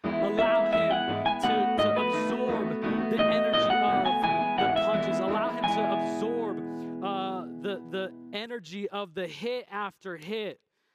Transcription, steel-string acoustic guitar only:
\new Staff \with { instrumentName = "Steel-string acoustic guitar" } { \time 4/4 \key e \major \tempo 4 = 172 <e gis b e'>8 <gis b e'>8 <e gis b e'>8 <gis b e'>8 <e gis b e'>8 <gis b e'>8 <e gis b e'>8 <gis b e'>8 | <b, dis a b fis'>8 <a b fis'>8 <dis a b fis'>8 <a b fis'>8 <b, dis a b fis'>8 <a b fis'>8 <dis a b fis'>8 <a b fis'>8 | <b, dis a b fis'>8 <a b fis'>8 <dis a b fis'>8 <a b fis'>8 <b, dis a b fis'>8 <a b fis'>8 <dis a b fis'>8 <a b fis'>8 | <e, b, e gis b e'>8 <e gis b e'>8 <e gis b e'>8 <e gis b e'>8 <e, b, e gis b e'>8 <e gis b e'>8 <e gis b e'>8 <e gis b e'>8 |
<e, b, e gis b e'>1~ | <e, b, e gis b e'>1 | }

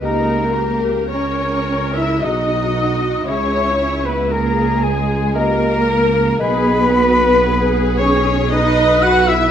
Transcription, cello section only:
\new Staff \with { instrumentName = "Cello section" } { \time 3/4 \key gis \minor \tempo 4 = 57 ais4 cis'8. e'16 dis'4 | cis'8. b16 ais8 gis8 ais4 | b4. cis'8 dis'8 fis'16 e'16 | }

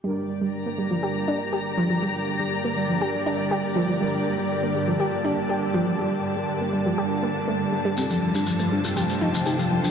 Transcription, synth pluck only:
\new Staff \with { instrumentName = "Synth pluck" } { \clef bass \time 4/4 \key g \minor \tempo 4 = 121 g16 r8 g16 r16 bes16 g16 f16 g'16 r16 d'16 r16 g'16 r16 f16 f16 | g16 r8 g16 r16 bes16 g16 f16 g'16 r16 d'16 r16 g'16 r16 f16 f16 | g16 r8 g16 r16 bes16 g16 f16 g'16 r16 d'16 r16 g'16 r16 f16 f16 | g16 r8 g16 r16 bes16 g16 f16 g'16 r16 bes16 r16 a16 r16 g16 g16 |
g16 r8 g16 r16 a16 g16 f16 g'16 r16 ees'16 r16 g'16 r16 g16 f16 | }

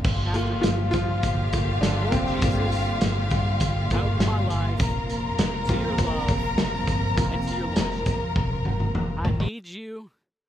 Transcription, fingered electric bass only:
\new Staff \with { instrumentName = "Fingered electric bass" } { \clef bass \time 4/4 \key bes \major \tempo 4 = 101 g,,4 g,,8 g,8 g,,8 g,,8 g,,8 f,,8 | g,,4 g,,8 g,8 g,,8 g,,8 g,,8 g,,8 | f,,4 f,,8 f,8 f,,8 f,,8 f,,8 g,,8 | f,,4 f,,8 f,8 f,,8 f,,8 f,,8 f,,8 | }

